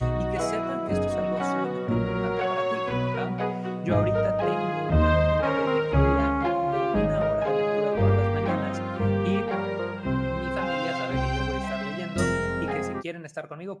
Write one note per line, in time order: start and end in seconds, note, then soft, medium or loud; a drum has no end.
0.00 0.28 B1 medium
0.00 0.29 B2 medium
0.00 1.92 B2 soft
0.00 0.38 D#4 medium
0.00 0.63 D#4 soft
0.00 0.38 F#4 soft
0.14 1.13 F#3 soft
0.38 0.88 B3 soft
0.38 0.88 E4 medium
0.38 0.64 G#4 soft
0.38 0.77 B4 soft
0.38 0.77 D#5 soft
0.38 0.76 F#5 soft
0.64 1.63 D#4 soft
0.64 0.72 F#4 soft
0.89 1.29 F#1 medium
0.89 1.29 F#2 medium
0.89 1.38 B3 soft
0.89 1.38 D#4 medium
0.89 1.14 G#4 soft
1.14 2.14 F#3 soft
1.14 1.88 F#4 soft
1.39 1.92 B3 soft
1.39 1.66 C#4 medium
1.39 1.77 B4 soft
1.39 1.77 D#5 soft
1.39 1.77 F#5 soft
1.65 1.88 B3 medium
1.65 1.92 D#4 soft
1.89 2.29 A#1 medium
1.89 2.29 A#2 medium
1.89 2.92 A#2 soft
1.89 3.13 F#3 medium
1.89 2.39 A#4 medium
2.15 3.14 F#3 soft
2.40 2.92 A#3 soft
2.40 2.90 C#5 medium
2.40 2.78 C#5 medium
2.40 2.77 F#5 medium
2.65 2.92 C#4 soft
2.90 3.30 B1 medium
2.90 3.93 B2 medium
2.90 3.30 B2 medium
2.90 3.15 B4 medium
3.15 3.93 F#3 soft
3.15 3.23 A#4 medium
3.40 3.93 B3 soft
3.40 3.48 G#4 medium
3.40 3.78 B4 medium
3.40 3.78 D#5 medium
3.40 3.78 F#5 soft
3.65 4.66 D#4 soft
3.65 3.73 F#4 medium
3.91 4.31 G#1 medium
3.91 4.31 G#2 medium
3.91 5.96 G#2 soft
3.91 4.38 D#4 medium
3.91 3.99 G#4 medium
4.16 5.17 G#3 soft
4.16 4.24 A#4 medium
4.41 4.92 D#3 soft
4.41 4.91 F4 medium
4.41 4.91 G#4 medium
4.41 4.79 C5 medium
4.41 4.79 D#5 medium
4.41 4.79 G#5 medium
4.67 5.67 D#4 soft
4.91 5.32 D#2 medium
4.91 5.42 D#3 soft
4.91 5.42 D#4 medium
4.91 5.41 C5 medium
5.18 6.18 G#3 soft
5.42 5.96 D#3 soft
5.42 5.66 C#4 medium
5.42 5.92 A#4 medium
5.42 5.81 C5 medium
5.42 5.81 D#5 medium
5.42 5.81 G#5 medium
5.67 5.79 C4 medium
5.67 5.96 D#4 soft
5.93 6.33 C#2 medium
5.93 6.33 C#3 medium
5.93 7.99 C#3 medium
5.93 6.43 C#4 medium
5.93 6.18 G#4 medium
6.18 7.19 G#3 soft
6.18 6.26 F4 medium
6.44 6.95 C#4 soft
6.44 6.52 F4 medium
6.44 6.96 F4 medium
6.44 6.82 C5 medium
6.44 6.82 F5 medium
6.44 6.83 G#5 medium
6.70 7.70 F4 soft
6.70 6.95 G4 medium
6.94 7.35 G#1 medium
6.94 7.35 G#2 medium
6.94 7.44 C#4 soft
6.94 7.45 D#4 medium
6.94 7.02 G#4 medium
7.21 7.99 G#3 soft
7.21 7.29 A#4 medium
7.45 7.96 G#3 medium
7.45 10.07 C#4 soft
7.45 7.96 G#4 medium
7.45 7.84 C5 medium
7.45 7.84 F5 medium
7.45 7.84 G#5 medium
7.71 8.73 F4 soft
7.96 8.37 G1 medium
7.96 8.98 G2 medium
7.96 8.37 G2 medium
7.96 8.47 A#3 medium
7.96 8.47 G4 medium
8.23 9.24 G3 soft
8.47 9.50 F3 soft
8.47 8.99 C4 medium
8.47 8.73 D#4 medium
8.47 8.86 C#5 medium
8.47 8.86 F5 soft
8.47 8.86 G5 soft
8.73 8.99 F4 soft
8.73 9.77 F4 soft
8.99 9.40 G1 medium
8.99 10.07 G2 soft
8.99 9.40 G2 medium
8.99 9.53 A#3 medium
8.99 9.51 G4 medium
9.25 10.08 G3 soft
9.51 11.15 F3 soft
9.51 9.78 G3 medium
9.51 10.04 A#4 soft
9.51 9.91 C#5 soft
9.51 9.92 F5 soft
9.51 9.92 G5 soft
9.78 9.91 F3 soft
9.78 10.84 F4 soft
10.05 10.48 C2 medium
10.05 11.11 C3 soft
10.05 10.48 C3 medium
10.05 11.63 C4 medium
10.05 11.88 C5 soft
10.32 11.15 G#3 soft
10.59 11.09 F5 soft
10.59 10.99 G#5 soft
10.85 11.14 F4 soft
11.12 11.54 C2 soft
11.12 12.20 C3 soft
11.12 11.54 C3 soft
11.12 11.65 G5 soft
11.38 12.20 G3 soft
11.65 13.04 C4 soft
11.65 12.17 E5 soft
11.65 12.05 G5 soft
11.92 12.20 E4 soft
12.17 12.59 F1 medium
12.17 13.04 F2 soft
12.17 12.59 F2 medium
12.17 13.04 G#3 soft
12.17 13.04 C4 soft
12.17 12.71 A#4 medium
12.17 triangle soft
12.35 13.04 C3 soft
12.52 13.04 G#3 soft
12.69 13.04 C4 soft
12.69 13.01 F4 soft
12.69 12.95 G#4 medium
12.69 13.04 F5 soft
12.69 13.04 G#5 soft
12.87 13.04 C5 soft
12.94 13.04 G4 medium